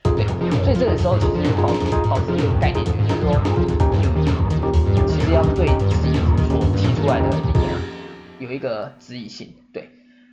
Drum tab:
CC |--------------------------------|--------------------------------|--------------------------------|--------------------------------|
HH |x---x---x---x---o---x---x---xxxx|x-x-x---x---x-x-x---x---x-x---x-|x---x---x---x---o---x---x---x-x-|x-x-x---x---x-x-o---x---x---x---|
SD |--o-----o---------------o-o-oooo|----o---o-----------o-----o-----|--o-----o---------------o-o-----|----o---o-----------o-------o---|
BD |o---------o---------o-----------|o---------o-o---------o-o---o-o-|o---------o---------o-------o---|o---------o-o-----------------o-|

CC |x-------------------------------|
HH |--------------------------------|
SD |--------------------------------|
BD |o-------------------------------|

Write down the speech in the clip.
对，所以这个时候其实保持保持一个概念，就是说你其实要对自己所提出来的理由有一个质疑性，对，